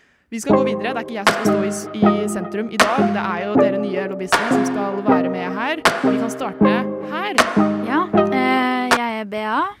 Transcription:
0.49 synth pluck G#3 D#4 G4
0.53 synth pluck C5
1.27 clap
1.45 synth pluck G#3 D#4 G4
1.49 synth pluck D#5
2.02 synth pluck G#3 F4 G4
2.06 synth pluck D#5
2.80 clap
2.98 synth pluck G#3 F4 G4 F5
3.55 synth pluck C4 F4 G#4 D5
4.33 clap
4.50 synth pluck C4 F4 G#4
4.54 synth pluck F5
5.08 synth pluck C4 G4 A#4
5.12 synth pluck D#5
5.86 clap
6.03 synth pluck C4 G4 A#4 D#5
6.61 synth pluck G#3 D#4 G4
6.65 synth pluck C5
7.39 clap
7.56 synth pluck G#3 D#4 G4
7.60 synth pluck D#5
8.13 synth pluck G#3 F4 G4
8.17 synth pluck D#5
8.92 clap

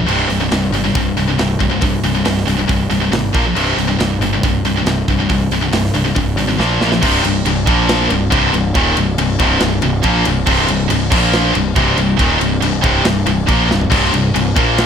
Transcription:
0.06 picked electric bass C1, distorted electric guitar C2 G2 C3, crash
0.28 picked electric bass C1, distorted electric guitar C2 G2, open hi-hat
0.40 distorted electric guitar C2 G2
0.51 picked electric bass C1, distorted electric guitar C2 G2, snare, open hi-hat
0.72 picked electric bass G1, distorted electric guitar C2 G2, open hi-hat
0.84 distorted electric guitar C2 G2
0.95 picked electric bass C1, distorted electric guitar C2 G2, kick, open hi-hat
1.17 picked electric bass C1, distorted electric guitar C2 G2, open hi-hat
1.28 distorted electric guitar C2 G2
1.38 picked electric bass C1, distorted electric guitar C2 G2, snare, open hi-hat
1.59 picked electric bass C1, distorted electric guitar C2 G2, kick, open hi-hat
1.70 distorted electric guitar C2 G2
1.81 picked electric bass C1, distorted electric guitar C2 G2, kick, open hi-hat
2.04 picked electric bass C1, distorted electric guitar C2 G2, open hi-hat
2.15 distorted electric guitar C2 G2
2.25 picked electric bass C1, distorted electric guitar C2 G2, snare, open hi-hat
2.38 snare
2.47 picked electric bass C1, distorted electric guitar C2 G2, open hi-hat
2.59 distorted electric guitar C2 G2
2.68 picked electric bass C1, distorted electric guitar C2 G2, kick, open hi-hat
2.90 picked electric bass C1, distorted electric guitar C2 G2, open hi-hat
3.02 distorted electric guitar C2 G2
3.12 picked electric bass G#1, distorted electric guitar C2 G2, snare, open hi-hat
3.34 picked electric bass A#1, distorted electric guitar A#2 F3 A#3, kick, open hi-hat
3.45 distorted electric guitar A#2 F3
3.55 picked electric bass C1, distorted electric guitar C2 G2 C3, crash
3.77 picked electric bass C1, distorted electric guitar C2 G2, open hi-hat
3.88 distorted electric guitar C2 G2
3.99 picked electric bass C1, distorted electric guitar C2 G2, snare, open hi-hat
4.20 picked electric bass G1, distorted electric guitar C2 G2, open hi-hat
4.33 distorted electric guitar C2 G2
4.43 picked electric bass C1, distorted electric guitar C2 G2, kick, open hi-hat
4.63 picked electric bass C1, distorted electric guitar C2 G2, open hi-hat
4.77 distorted electric guitar C2 G2
4.85 picked electric bass C1, distorted electric guitar C2 G2, snare, open hi-hat
5.08 picked electric bass C1, distorted electric guitar C2 G2, kick, open hi-hat
5.20 distorted electric guitar C2 G2
5.30 picked electric bass C1, distorted electric guitar C2 G2, kick, open hi-hat
5.50 picked electric bass C1, distorted electric guitar C2 G2, open hi-hat
5.61 distorted electric guitar C2 G2
5.72 picked electric bass C1, distorted electric guitar C2 G2, snare, open hi-hat
5.85 snare
5.94 picked electric bass C1, distorted electric guitar C2 G2, open hi-hat
6.05 distorted electric guitar C2 G2
6.15 picked electric bass C1, distorted electric guitar C2 G2, kick, open hi-hat
6.37 picked electric bass G#1, distorted electric guitar C2 G2, open hi-hat
6.47 distorted electric guitar C2 G2
6.59 picked electric bass A#1, distorted electric guitar A#2 F3 A#3, snare
6.80 picked electric bass A#1, distorted electric guitar A#2 F3 A#3, snare
6.92 distorted electric guitar A#2 F3, snare
7.02 picked electric bass C1, distorted electric guitar C2 G2 C3, kick, crash
7.23 picked electric bass C1, distorted electric guitar C2 G2, ride
7.45 picked electric bass C1, distorted electric guitar C2 G2, ride
7.67 picked electric bass A#1, distorted electric guitar A#2 F3 A#3, kick, ride
7.89 snare, ride
8.10 picked electric bass C1, distorted electric guitar C2 G2, ride
8.30 picked electric bass C1, distorted electric guitar C2 G2 C3, kick, ride
8.53 picked electric bass C1, distorted electric guitar C2 G2, ride
8.75 picked electric bass D#1, distorted electric guitar D#2 A#2 D#3, kick, ride
8.97 picked electric bass C1, distorted electric guitar C2 G2, ride
9.18 picked electric bass C1, distorted electric guitar C2 G2, ride
9.39 picked electric bass C1, distorted electric guitar C2 G2 C3, kick, ride
9.60 picked electric bass C1, distorted electric guitar C2 G2, snare, ride
9.82 picked electric bass C1, distorted electric guitar C2 G2, ride
10.03 picked electric bass A#1, distorted electric guitar A#2 F3 A#3, kick, ride
10.25 picked electric bass C1, distorted electric guitar C2 G2, ride
10.46 picked electric bass C1, distorted electric guitar C2 G2 C3, kick, crash
10.68 picked electric bass C1, distorted electric guitar C2 G2, ride
10.90 picked electric bass C1, distorted electric guitar C2 G2, ride
11.12 picked electric bass A#1, distorted electric guitar A#2 F3 A#3, kick, crash
11.34 snare
11.54 picked electric bass C1, distorted electric guitar C2 G2, ride
11.76 picked electric bass C1, distorted electric guitar C2 G2 C3, kick, ride
11.97 picked electric bass C1, distorted electric guitar C2 G2, ride
12.19 picked electric bass D#1, distorted electric guitar D#2 A#2 D#3, kick, ride
12.40 picked electric bass C1, distorted electric guitar C2 G2, ride
12.62 picked electric bass C1, distorted electric guitar C2 G2, ride
12.83 picked electric bass C1, distorted electric guitar C2 G2 C3, kick, ride
13.04 picked electric bass C1, distorted electric guitar C2 G2, snare, ride
13.26 picked electric bass C1, distorted electric guitar C2 G2, ride
13.47 picked electric bass A#1, distorted electric guitar A#2 F3 A#3, kick, ride
13.70 picked electric bass C1, distorted electric guitar C2 G2, snare
13.81 floor tom
13.90 picked electric bass C1, distorted electric guitar C2 G2 C3, kick, crash
14.12 picked electric bass C1, distorted electric guitar C2 G2, ride
14.34 picked electric bass C1, distorted electric guitar C2 G2, ride
14.56 picked electric bass A#1, distorted electric guitar A#2 F3 A#3, kick, ride
14.78 snare, ride

